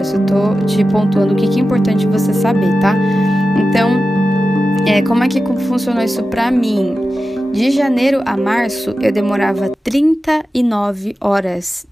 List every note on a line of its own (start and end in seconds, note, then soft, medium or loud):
0.00 0.12 D#3 soft
0.00 0.11 C4 soft
0.00 0.16 G4 medium
0.00 2.52 G4 medium
0.00 0.15 D5 medium
0.00 0.36 D#5 medium
0.14 4.92 D3 medium
0.14 0.55 G3 medium
0.14 4.92 A#3 soft
0.55 1.16 A4 medium
0.76 1.16 G3 medium
1.15 1.56 D4 medium
1.15 1.75 G4 medium
1.35 1.96 A#4 medium
1.75 2.16 G3 medium
1.96 2.56 A4 medium
2.15 2.56 D4 medium
2.36 2.96 A#4 medium
2.54 2.96 G3 medium
2.54 4.93 A5 medium
2.95 3.56 A4 medium
3.16 3.56 G3 medium
3.56 3.96 D4 medium
3.56 4.16 G4 soft
3.76 4.36 A#4 medium
4.16 4.56 G3 medium
4.36 4.96 A4 soft
4.55 4.96 D4 medium
4.76 5.16 A#4 medium
4.96 5.55 C4 medium
5.36 5.96 D5 medium
5.56 5.96 C4 medium
5.96 6.37 G4 medium
5.96 6.56 C5 medium
6.16 6.77 D#5 medium
6.56 6.97 C4 medium
6.77 7.37 D5 medium
6.97 7.37 G4 medium
7.17 7.77 D#5 soft
7.37 7.96 C4 medium
7.77 8.37 D5 soft
7.97 8.37 C4 medium
8.37 8.77 G4 medium
8.37 8.97 C5 soft
8.57 9.18 D#5 medium
8.97 9.37 C4 medium
9.18 9.74 D5 medium
9.38 9.74 G4 medium
9.58 9.74 D#5 medium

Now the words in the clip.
Eu só tô te pontuando o que, que é importante você saber, tá? Então, é, como é que funcionou isso pra mim? De janeiro a março, eu demorava 39 horas.